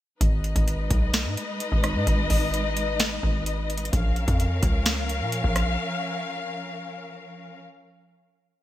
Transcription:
0.21 G#1 G#3 D#4 B4 D#5, kick, closed hi-hat
0.44 closed hi-hat
0.56 G#1, kick, closed hi-hat
0.68 closed hi-hat
0.91 B1, kick, closed hi-hat
1.14 snare, closed hi-hat
1.26 G#2
1.37 closed hi-hat
1.60 closed hi-hat
1.72 G#1, kick
1.84 cross-stick, closed hi-hat
1.95 G#2
2.07 G#1, kick, closed hi-hat
2.30 G#1, kick, open hi-hat
2.54 closed hi-hat
2.77 closed hi-hat
3.00 snare, closed hi-hat
3.23 G#1, kick
3.46 closed hi-hat
3.70 closed hi-hat
3.77 closed hi-hat
3.85 closed hi-hat
3.93 A#1 F3 C#4 A#4 F5, kick, closed hi-hat
4.16 closed hi-hat
4.28 F2, kick, closed hi-hat
4.40 closed hi-hat
4.63 C#2, kick, closed hi-hat
4.86 snare, closed hi-hat
5.09 closed hi-hat
5.21 A#2
5.32 closed hi-hat
5.44 A#1, kick
5.56 cross-stick, closed hi-hat

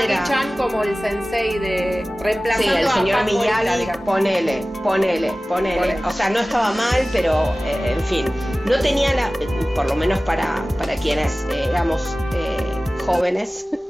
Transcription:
Already playing: C3 G3 A3 C4 E4 G4 A4, downlifter
0.02 shaker
0.13 F3 G3 A#3 D4 G4, shaker
0.18 B3 F4 A4
0.29 shaker
0.43 G4, shaker
0.57 shaker
0.69 shaker
0.83 shaker
0.96 shaker
1.11 shaker
1.24 shaker
1.38 shaker
1.50 A4, shaker
1.65 shaker
1.77 G3 B3 D4 F4 A4, shaker
1.92 shaker
2.05 shaker
2.18 shaker
2.32 shaker
2.46 shaker
2.56 C3 G3 B3 C4 G4, high agogo, shaker
2.61 E4 A4
2.73 shaker
2.86 cross-stick, high agogo, shaker
3.00 shaker
3.12 high agogo, shaker
3.27 shaker
3.40 high agogo, shaker
3.54 shaker
3.67 shaker
3.81 high agogo, shaker
3.94 cross-stick, shaker
4.08 high agogo, shaker
4.21 low woodblock, shaker
4.35 cross-stick, high agogo, shaker
4.45 G3 A3 C4 E4 C5, shaker
4.50 E4 A4
4.62 shaker
4.75 high agogo, shaker
4.89 shaker
5.02 cross-stick, high agogo, shaker
5.16 shaker
5.29 high agogo, low woodblock, shaker
5.43 shaker
5.56 high agogo, shaker
5.70 shaker
5.83 reverse cymbal, shaker
5.97 high agogo, shaker
6.10 cross-stick, shaker
6.24 cross-stick, high agogo, shaker
6.37 low woodblock, shaker
6.51 cross-stick, high agogo, shaker
6.63 G3 A3 C4 E4 G4, shaker
6.78 shaker
6.90 A1 C3 G3 A3 C4 E4 G4 A4, kick, crash, downlifter, shaker
7.00 A4
7.05 shaker
7.18 C5, cross-stick, shaker
7.32 C2, shaker
7.45 kick, shaker
7.59 G1, shaker
7.67 A4
7.73 G4, shaker
7.86 A1, shaker
7.99 kick, shaker
8.13 shaker
8.25 A1 G3 B3 C4 E4 A4, cross-stick, shaker
8.41 shaker
8.53 A4, kick, shaker
8.67 cross-stick, shaker
8.79 G1 B2 G3 A3 B3 D4 F4 A4 B4, open hi-hat, shaker
8.94 shaker
9.07 G1, kick, shaker
9.22 shaker
9.34 cross-stick, shaker
9.48 A1, shaker
9.61 kick, shaker
9.76 B1, shaker
9.88 snare, shaker
10.03 G1, shaker
10.15 kick, shaker
10.30 shaker
10.42 F1 G3 A#3 D4 F4 A4, cross-stick, shaker
10.49 B3
10.57 cross-stick, shaker
10.70 F1, kick, shaker
10.83 cross-stick, snare, shaker
10.97 G1, open hi-hat, shaker
11.10 snare, shaker
11.23 A1 C3 A3 C4 E4 G4 A4 C5, kick, shaker
11.38 shaker
11.51 C5, cross-stick, shaker
11.64 C2, shaker
11.77 kick, shaker
11.92 G1, shaker
12.05 G4, shaker
12.19 A1, shaker
12.31 kick, shaker
12.46 shaker
12.58 A1 A3 C4 E4 G4 C5, cross-stick, shaker
12.73 shaker
12.86 A4, kick, shaker
12.99 cross-stick, shaker
13.12 C2 A3 C4 E4 G4 C5, open hi-hat, shaker

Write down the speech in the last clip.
Chan como el sensei de reemplazando sí, el señor Miyagi, ponele, ponele, ponele, O sea, no estaba mal, pero eh, en fin, no tenía la, por lo menos para, para quienes eh, éramos eh, jóvenes,